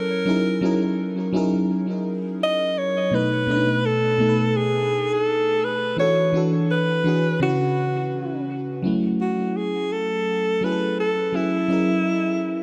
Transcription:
0.00 0.25 F#3 medium
0.00 0.26 C#4 medium
0.00 0.28 E4 medium
0.00 0.29 A4 medium
0.00 0.95 A#4 medium
0.25 0.54 F#3 medium
0.25 0.54 C#4 medium
0.25 0.55 D#4 medium
0.25 0.55 E4 medium
0.25 0.56 G#4 medium
0.30 0.56 A#4 medium
0.61 1.17 F#3 medium
0.61 1.17 C#4 medium
0.61 1.17 D#4 medium
0.61 1.18 E4 medium
0.61 1.18 G#4 medium
0.66 1.19 A#4 medium
1.33 2.38 F#3 medium
1.33 2.38 C#4 medium
1.33 2.39 D#4 medium
1.33 2.39 E4 medium
1.33 2.39 G#4 medium
1.37 2.40 A#4 loud
2.43 2.80 D#5 loud
2.78 3.16 C#5 loud
3.11 3.40 B2 medium
3.11 3.40 A3 medium
3.11 3.41 D#4 medium
3.11 3.87 B4 loud
3.16 3.42 B4 medium
3.47 4.02 B2 medium
3.47 4.03 A3 medium
3.47 3.57 D4 medium
3.51 4.04 B4 medium
3.56 4.07 D#4 medium
3.85 4.58 A4 loud
4.18 5.23 B2 medium
4.18 5.24 A3 medium
4.18 5.25 D#4 medium
4.23 4.29 A4 medium
4.29 5.29 B4 medium
4.57 5.14 G#4 loud
5.13 5.65 A4 loud
5.64 5.99 B4 medium
5.97 6.25 E3 medium
5.97 6.26 D4 medium
5.97 6.27 F#4 medium
5.97 6.42 C#5 loud
6.01 6.28 A4 medium
6.33 6.88 E3 medium
6.33 6.89 D4 medium
6.33 6.89 F#4 medium
6.37 6.90 A4 medium
6.71 7.38 B4 loud
7.04 7.41 E3 medium
7.04 7.42 D4 medium
7.04 7.42 F#4 medium
7.08 7.43 G#4 medium
7.40 8.56 C#3 medium
7.40 8.57 C#4 medium
7.40 7.50 E4 medium
7.40 8.45 F#4 medium
7.44 8.58 B4 medium
7.49 8.61 F#4 medium
8.82 9.88 F#3 medium
8.82 9.88 C#4 medium
8.82 9.89 E4 medium
8.87 9.90 A3 medium
9.21 9.58 F#4 medium
9.57 9.94 G#4 medium
9.92 10.66 A4 loud
10.61 11.16 F#3 medium
10.61 11.17 C#4 medium
10.61 11.18 E4 medium
10.61 10.99 B4 medium
10.65 10.72 G#4 medium
10.72 11.22 A4 medium
11.00 11.37 A4 loud
11.32 11.61 F#3 medium
11.32 11.62 C#4 medium
11.32 11.62 E4 medium
11.32 12.63 E4 medium
11.37 11.63 G#4 medium
11.68 12.63 F#3 medium
11.68 12.63 C#4 medium
11.68 12.63 E4 medium
11.68 12.63 G#4 medium
11.68 12.63 D#5 medium
11.73 12.63 A#4 medium

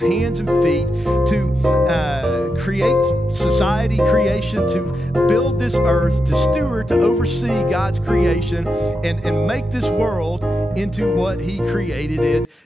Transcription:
0.00 0.12 F2 medium
0.18 0.65 F1 loud
0.47 0.68 F4 medium
0.47 0.68 G#4 medium
0.47 0.68 C5 medium
0.77 1.00 G#1 loud
1.05 1.29 C2 medium
1.05 1.26 F4 medium
1.05 1.26 G#4 medium
1.05 1.27 C5 medium
1.36 1.82 C2 loud
1.64 1.85 D#4 medium
1.64 1.85 G4 medium
1.64 1.85 C5 medium
1.94 2.17 A#1 loud
2.23 2.46 F2 medium
2.23 2.43 F4 medium
2.23 2.44 A#4 medium
2.23 2.44 D5 medium
2.52 2.99 F1 loud
2.81 3.02 F4 medium
2.81 3.02 G#4 medium
2.81 3.02 C5 loud
3.10 3.34 G#1 loud
3.40 3.63 C2 medium
3.40 3.60 F4 medium
3.40 3.61 G#4 medium
3.40 3.61 C5 medium
3.69 4.16 C2 loud
3.98 4.19 D#4 medium
3.98 4.19 G4 medium
3.98 4.19 C5 loud
4.28 4.51 A#1 loud
4.56 4.80 F2 loud
4.56 4.77 F4 medium
4.56 4.77 A#4 medium
4.56 4.77 D5 medium
4.86 5.33 F1 loud
5.15 5.35 F4 medium
5.15 5.36 G#4 medium
5.15 5.36 C5 medium
5.45 5.68 G#1 loud
5.73 5.97 C2 medium
5.73 5.94 F4 medium
5.73 5.94 G#4 medium
5.73 5.94 C5 medium
6.02 6.49 C2 loud
6.32 6.52 D#4 medium
6.32 6.53 G4 medium
6.32 6.53 C5 medium
6.61 6.85 A#1 loud
6.90 7.14 F2 loud
6.90 7.11 D4 medium
6.90 7.11 F4 medium
6.90 7.11 A#4 medium
7.19 7.66 F1 loud
7.48 7.69 C4 medium
7.48 7.69 F4 medium
7.48 7.69 G#4 medium
7.78 8.02 G#1 loud
8.07 8.31 C2 medium
8.07 8.28 C4 medium
8.07 8.28 F4 medium
8.07 8.28 G#4 medium
8.36 8.72 G#1 medium
8.65 8.86 C4 medium
8.65 8.86 D#4 medium
8.65 8.87 G#4 medium
8.80 8.92 G#1 medium
8.95 9.18 G#1 medium
9.24 9.48 G#1 medium
9.24 9.45 C4 medium
9.24 9.45 D#4 medium
9.24 9.45 G#4 medium
9.53 9.89 G#1 medium
9.82 10.03 C4 medium
9.82 10.03 D#4 medium
9.82 10.03 G#4 medium
9.97 10.09 G#1 medium
10.12 10.36 G#1 medium
10.41 10.65 G#1 loud
10.41 10.62 C4 medium
10.41 10.62 D#4 medium
10.41 10.63 G#4 medium
10.71 11.06 A#1 loud
11.00 11.21 D4 medium
11.00 11.21 F4 medium
11.00 11.21 A#4 medium
11.15 11.27 A#1 medium
11.29 11.53 A#1 medium
11.58 11.82 A#1 medium
11.58 11.79 D4 medium
11.58 11.79 F4 medium
11.58 11.79 A#4 medium
11.88 12.23 A#1 medium
12.17 12.38 D4 medium
12.17 12.38 F4 medium
12.17 12.38 A#4 medium
12.32 12.44 A#1 medium

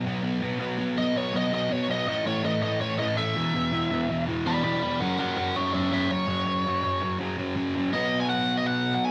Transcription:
0.05 0.22 B2 medium
0.05 0.22 F#3 loud
0.05 0.23 B3 loud
0.23 0.40 B2 medium
0.23 0.41 F#3 medium
0.23 0.41 B3 medium
0.41 0.58 B2 medium
0.41 0.59 F#3 medium
0.41 0.59 B3 loud
0.59 0.77 B2 loud
0.59 0.78 F#3 loud
0.59 0.78 B3 medium
0.78 0.96 B2 medium
0.78 0.97 F#3 medium
0.78 0.97 B3 medium
0.97 1.14 B2 medium
0.97 1.14 F#3 medium
0.97 1.15 B3 medium
0.97 1.17 D#5 medium
1.15 1.32 B2 medium
1.15 1.33 F#3 medium
1.15 1.33 B3 medium
1.15 1.34 C#5 medium
1.33 1.51 B2 medium
1.33 1.51 F#3 loud
1.33 1.52 B3 medium
1.33 1.53 D#5 medium
1.52 1.68 B2 medium
1.52 1.70 F#3 medium
1.52 1.70 B3 medium
1.52 1.72 D#5 loud
1.70 1.87 B2 medium
1.70 1.88 F#3 medium
1.70 1.88 B3 medium
1.70 1.91 C#5 loud
1.88 2.06 B2 medium
1.88 2.06 F#3 medium
1.88 2.06 B3 loud
1.88 2.07 D#5 medium
2.08 2.24 A2 loud
2.08 2.25 E3 loud
2.08 2.25 A3 loud
2.08 2.26 D#5 loud
2.25 2.43 A2 medium
2.25 2.44 E3 medium
2.25 2.44 A3 medium
2.25 2.44 C#5 medium
2.44 2.61 A2 medium
2.44 2.62 E3 medium
2.44 2.62 A3 loud
2.44 2.61 D#5 medium
2.62 2.79 A2 medium
2.62 2.80 E3 medium
2.62 2.80 A3 medium
2.62 2.80 D#5 loud
2.80 2.98 A2 loud
2.80 2.99 E3 loud
2.80 3.00 A3 loud
2.80 2.98 C#5 loud
2.99 3.16 A2 medium
2.99 3.16 E3 medium
2.99 3.17 A3 loud
2.99 3.17 D#5 medium
3.17 3.34 A2 medium
3.17 3.35 E3 medium
3.17 3.35 A3 loud
3.17 4.24 E5 loud
3.36 3.53 E2 loud
3.36 3.54 B2 loud
3.36 3.55 E3 loud
3.54 3.71 E2 medium
3.54 3.71 B2 loud
3.54 3.72 E3 loud
3.72 3.89 E2 medium
3.72 3.90 B2 medium
3.72 3.91 E3 loud
3.91 4.08 E2 medium
3.91 4.09 B2 medium
3.91 4.09 E3 loud
4.09 4.26 E2 medium
4.09 4.27 B2 medium
4.09 4.28 E3 medium
4.27 4.45 E2 loud
4.27 4.45 B2 loud
4.27 4.46 E3 loud
4.46 4.63 E2 medium
4.46 4.63 B2 loud
4.46 4.64 E3 loud
4.46 4.62 D5 medium
4.46 4.63 B5 loud
4.63 4.81 E2 medium
4.63 4.81 B2 medium
4.63 4.82 E3 medium
4.63 4.81 D5 medium
4.63 4.82 B5 loud
4.82 4.99 E2 medium
4.82 4.99 B2 loud
4.82 5.00 E3 loud
4.82 4.99 D5 medium
4.82 5.00 B5 medium
5.00 5.19 F#2 medium
5.00 5.19 C#3 loud
5.00 5.20 F#3 loud
5.00 5.17 A#4 medium
5.00 5.18 F#5 loud
5.19 5.37 F#2 medium
5.19 5.37 C#3 medium
5.19 5.38 F#3 medium
5.19 5.36 A#4 medium
5.19 5.37 F#5 medium
5.37 5.55 F#2 medium
5.37 5.55 C#3 loud
5.37 5.56 F#3 loud
5.37 5.54 A#4 medium
5.37 5.57 F#5 medium
5.55 5.72 F#2 medium
5.55 5.73 C#3 medium
5.55 5.74 F#3 medium
5.55 5.72 C#5 medium
5.55 5.74 E5 loud
5.73 5.90 F#2 loud
5.73 5.91 C#3 loud
5.73 5.92 F#3 loud
5.73 5.90 C#5 medium
5.73 5.92 E5 medium
5.91 6.09 F#2 medium
5.91 6.10 C#3 medium
5.91 6.11 F#3 loud
5.91 6.09 C#5 medium
5.91 6.11 E5 medium
6.10 6.27 F#2 medium
6.10 6.27 C#3 medium
6.10 6.29 F#3 medium
6.10 7.17 C#5 loud
6.28 6.45 F#2 loud
6.28 6.45 C#3 medium
6.28 6.46 F#3 loud
6.46 6.64 F#2 medium
6.46 6.65 C#3 loud
6.46 6.66 F#3 loud
6.66 6.82 F#2 medium
6.66 6.83 C#3 medium
6.66 6.83 F#3 loud
6.83 7.01 F#2 medium
6.83 7.01 C#3 medium
6.83 7.02 F#3 loud
7.02 7.18 F#2 medium
7.02 7.18 C#3 medium
7.02 7.19 F#3 medium
7.19 7.36 F#2 loud
7.19 7.37 C#3 loud
7.19 7.37 F#3 loud
7.37 7.54 F#2 medium
7.37 7.55 C#3 loud
7.37 7.55 F#3 loud
7.55 7.73 F#2 medium
7.55 7.74 C#3 medium
7.55 7.75 F#3 medium
7.75 7.92 F#2 medium
7.75 7.91 C#3 medium
7.75 7.92 F#3 medium
7.92 9.10 B2 medium
7.92 9.10 F#3 loud
7.92 9.10 B3 medium
7.92 8.18 D#5 loud
8.20 8.29 G#5 loud
8.29 8.57 F#5 loud
8.57 8.66 D#5 medium
8.66 8.93 F#5 medium
8.94 9.03 F#5 loud
9.05 9.10 G#5 loud

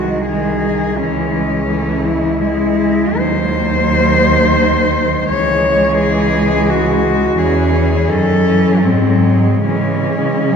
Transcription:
0.00 0.99 C2 soft
0.00 0.27 D#3 soft
0.00 0.25 G#3 soft
0.00 0.26 F#4 medium
0.26 0.97 D#3 soft
0.26 0.97 G#3 soft
0.26 0.99 G#4 medium
0.98 3.17 C#2 soft
0.98 1.68 E3 soft
0.98 1.68 G#3 soft
0.98 2.06 C#4 medium
1.69 2.42 E3 soft
1.69 2.05 A3 soft
2.04 2.40 G#3 soft
2.04 2.41 E4 medium
2.40 3.16 G#3 soft
2.40 3.17 G#3 soft
2.40 3.19 E4 medium
3.17 5.25 D#2 medium
3.17 5.30 D#3 soft
3.17 5.25 F#3 soft
3.17 5.28 C5 medium
5.29 7.34 C#2 medium
5.29 7.37 E3 medium
5.29 7.34 G#3 medium
5.29 5.97 C#5 medium
5.98 6.71 G#4 medium
6.69 7.40 F#4 medium
7.37 8.10 E2 medium
7.37 8.10 E3 soft
7.37 8.05 C#4 soft
7.37 8.10 G#4 medium
8.08 8.85 F#2 medium
8.08 8.45 D#3 soft
8.08 8.86 C#4 medium
8.08 8.83 A4 medium
8.45 8.85 E3 soft
8.82 9.64 G#2 medium
8.82 9.65 F#3 soft
8.82 9.65 G#3 soft
8.82 9.65 C4 medium
9.65 10.56 C#3 soft
9.65 10.38 E3 soft
9.65 10.56 G#3 soft
9.65 10.56 C#4 medium
10.47 10.56 F#3 medium

